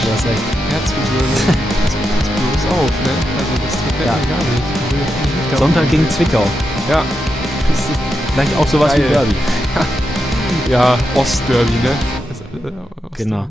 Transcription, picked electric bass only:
0.19 0.31 G1 medium
0.36 0.48 A#2 medium
0.53 0.65 G1 medium
0.70 0.82 G1 medium
0.86 0.98 G#1 medium
1.03 1.15 G#1 loud
1.20 1.32 G#1 loud
1.37 1.49 G#1 medium
1.53 1.78 G#1 medium
1.87 1.99 G#1 medium
2.04 2.16 G#2 medium
2.21 2.45 G#2 medium
2.55 2.79 G#1 loud
2.89 3.01 D#2 loud
3.05 3.17 F2 loud
3.22 3.34 G#1 loud
3.38 3.51 C2 medium
3.56 3.68 F2 loud
3.73 3.85 G#1 loud
3.90 4.02 G1 loud
4.05 4.18 G1 loud
4.23 4.48 G1 loud
4.57 4.69 G1 loud
4.73 4.86 G2 medium
4.91 5.15 B1 medium
5.24 5.49 C2 loud
5.58 5.70 G1 loud
5.75 5.87 A#2 medium
5.92 6.04 C2 loud
6.08 6.21 D#2 loud
6.26 6.38 A#2 medium
6.42 6.54 C2 medium
6.60 6.72 C2 medium
6.75 6.88 A#2 medium
6.94 7.05 C2 medium
7.09 7.21 C2 medium
7.27 7.39 C2 medium
7.44 7.56 C2 medium
7.61 7.85 C2 medium
7.95 8.06 C2 loud
8.11 8.23 A#2 medium
8.29 8.40 C2 medium
8.45 8.57 C2 medium
8.63 8.75 C2 medium
8.80 8.91 C2 medium
8.97 9.20 G1 medium
9.30 9.42 C2 loud
9.48 9.60 A#2 medium
9.64 9.76 C2 medium
9.81 9.93 C2 medium
9.98 10.10 C2 medium
10.16 10.27 C2 medium
10.33 10.56 C2 medium
10.66 10.78 C2 loud
10.82 10.94 A#2 medium
11.00 11.12 C2 medium
11.17 11.29 C2 medium
11.33 11.45 C2 medium
11.51 11.63 C2 medium
11.68 11.91 F1 medium
12.02 12.17 C2 medium

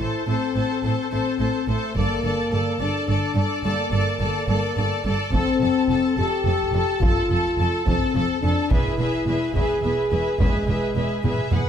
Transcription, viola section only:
0.01 0.27 A4 soft
0.28 0.55 A4 soft
0.57 0.83 A4 soft
0.84 1.12 A4 soft
1.13 1.40 A4 soft
1.41 1.67 A4 soft
1.69 1.95 A4 soft
1.96 2.23 A4 soft
2.24 2.52 A4 soft
2.53 2.80 A4 soft
2.81 3.08 A4 soft
3.09 3.35 A4 soft
3.36 3.64 A4 soft
3.65 3.91 A4 soft
3.92 4.20 A4 soft
4.21 4.48 A4 soft
4.49 4.76 A4 soft
4.77 5.05 A4 soft
5.06 5.33 A4 soft
5.34 5.60 A4 soft
5.61 5.89 A4 medium
5.90 6.18 A4 soft
6.19 6.46 A4 soft
6.47 6.74 A4 soft
6.75 7.01 A4 soft
7.03 7.30 A4 medium
7.31 7.58 A4 soft
7.59 7.87 A4 soft
7.88 8.14 A4 soft
8.15 8.42 A4 soft
8.43 8.71 A4 soft
8.72 8.98 G#4 soft
9.00 9.27 G#4 soft
9.28 9.54 G#4 soft
9.56 9.82 G#4 soft
9.83 10.11 G#4 soft
10.12 10.39 G#4 soft
10.40 10.67 G#4 soft
10.68 10.95 G#4 soft
10.96 11.23 G#4 soft
11.24 11.50 G#4 soft
11.52 11.69 G#4 soft

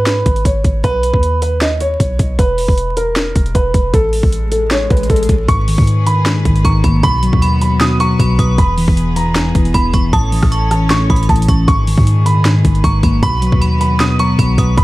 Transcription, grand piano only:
0.00 0.42 B4 medium
0.45 0.82 C#5 medium
0.84 1.39 B4 loud
1.42 1.57 B4 medium
1.61 1.76 D#5 medium
1.81 2.35 C#5 medium
2.39 2.93 B4 medium
2.97 3.51 A#4 medium
3.55 3.91 B4 medium
3.94 4.48 A4 medium
4.52 4.67 A4 medium
4.71 4.86 C#5 loud
4.90 5.05 B4 medium
5.10 5.46 A4 medium
5.49 6.03 C#6 loud
6.07 6.61 B5 medium
6.65 7.01 C#6 medium
7.03 7.58 B5 loud
7.61 7.76 B5 medium
7.81 7.96 D#6 medium
8.00 8.55 C#6 loud
8.58 9.13 B5 medium
9.16 9.71 A#5 medium
9.74 10.11 B5 medium
10.13 10.68 A5 loud
10.71 10.86 A5 medium
10.90 11.05 C#6 loud
11.10 11.25 B5 medium
11.29 11.66 A5 medium
11.68 12.22 C#6 loud
12.26 12.80 B5 loud
12.84 13.20 C#6 medium
13.23 13.77 B5 loud
13.81 13.96 B5 medium
14.00 14.15 D#6 medium
14.20 14.74 C#6 medium
14.77 14.83 B5 medium

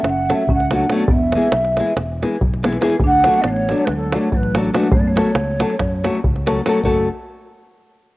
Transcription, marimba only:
0.04 0.29 C#4 medium
0.30 0.49 C#4 medium
0.50 0.70 C#4 loud
0.74 0.90 D4 medium
0.92 1.10 B3 medium
1.11 1.99 B3 medium
3.04 3.35 D4 loud
3.37 3.46 B3 medium
3.47 3.81 A3 medium
3.81 3.90 G#3 medium
3.91 4.13 F#3 medium
4.15 4.34 A3 medium
4.34 4.55 F#3 medium
4.56 4.74 F#3 medium
4.76 4.94 G#3 medium
4.92 5.00 A3 medium
5.00 5.08 B3 medium
5.07 6.47 A3 medium
6.85 7.08 F#4 medium

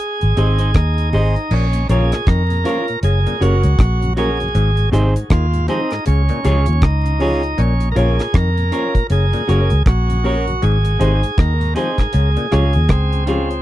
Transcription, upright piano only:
0.37 0.59 G#4 medium
0.37 0.60 C5 medium
0.37 0.60 D#5 loud
1.13 1.35 G#4 medium
1.13 1.36 C5 medium
1.13 1.36 D#5 loud
1.89 2.11 F4 loud
1.89 2.11 A#4 medium
1.89 2.12 C#5 loud
2.65 2.87 F4 medium
2.65 2.87 A#4 medium
2.65 2.88 C#5 loud
3.41 3.63 F#4 medium
3.41 3.63 A#4 medium
3.41 3.64 C#5 loud
4.17 4.39 F#4 medium
4.17 4.39 A#4 medium
4.17 4.39 C#5 loud
4.92 5.15 D#4 medium
4.92 5.15 G#4 medium
4.92 5.15 C5 loud
5.68 5.91 D#4 medium
5.68 5.91 G#4 medium
5.68 5.91 C5 medium
6.44 6.66 F4 medium
6.44 6.67 G#4 medium
6.44 6.67 C#5 loud
7.20 7.42 F4 medium
7.20 7.42 G#4 medium
7.20 7.43 C#5 loud
7.96 8.18 F4 loud
7.96 8.18 A#4 medium
7.96 8.19 C#5 loud
8.72 8.94 F4 medium
8.72 8.94 A#4 medium
8.72 8.95 C#5 loud
9.48 9.70 F#4 medium
9.48 9.70 A#4 medium
9.48 9.71 C#5 loud
10.24 10.46 F#4 medium
10.24 10.46 A#4 medium
10.24 10.47 C#5 loud
11.00 11.22 D#4 loud
11.00 11.22 G#4 loud
11.00 11.22 C5 loud
11.75 11.98 D#4 medium
11.75 11.98 G#4 medium
11.75 11.98 C5 loud
12.52 12.74 F4 medium
12.52 12.74 G#4 medium
12.52 12.74 C#5 loud
13.28 13.50 F4 medium
13.28 13.50 G#4 medium
13.28 13.50 C#5 loud

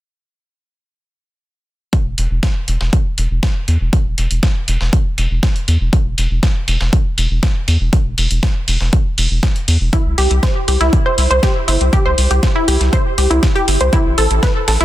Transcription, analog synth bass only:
2.06 2.15 E1 medium
2.18 2.27 E1 medium
2.31 2.40 E1 medium
2.68 2.77 E1 medium
2.81 2.90 E1 medium
3.18 3.27 E1 medium
3.31 3.40 E1 medium
3.68 3.77 E2 loud
3.81 3.90 E1 medium
4.06 4.15 E1 medium
4.18 4.27 E1 medium
4.31 4.40 E1 medium
4.68 4.77 E1 medium
4.81 4.90 E1 medium
5.18 5.27 E1 loud
5.31 5.40 E1 medium
5.68 5.77 E2 medium
5.81 5.90 E1 medium
6.06 6.15 E1 medium
6.18 6.27 E1 medium
6.31 6.40 E1 medium
6.68 6.77 E1 loud
6.81 6.90 E1 medium
7.18 7.27 E1 loud
7.31 7.40 E1 medium
7.68 7.77 E2 medium
7.81 7.90 E1 medium
8.06 8.15 E1 medium
8.18 8.27 E1 medium
8.31 8.40 E1 medium
8.68 8.77 E1 medium
8.81 8.90 E1 medium
9.18 9.27 E1 loud
9.31 9.40 E1 medium
9.68 9.77 E2 medium
9.81 9.90 E1 medium
10.06 10.15 C2 medium
10.18 10.27 C2 medium
10.31 10.40 C2 medium
10.68 10.77 C2 medium
10.81 10.90 C2 medium
11.18 11.27 C2 loud
11.31 11.40 C2 medium
11.68 11.77 G1 medium
11.81 11.90 C2 medium
12.06 12.15 C2 medium
12.18 12.27 C2 medium
12.31 12.40 C2 medium
12.68 12.77 C2 loud
12.80 12.90 C2 medium
13.18 13.27 C2 medium
13.31 13.40 C2 medium
13.68 13.77 G1 loud
13.81 13.90 C2 medium
14.06 14.15 A1 medium
14.18 14.27 A1 medium
14.31 14.40 A1 medium
14.68 14.77 A1 loud
14.80 14.85 A1 medium

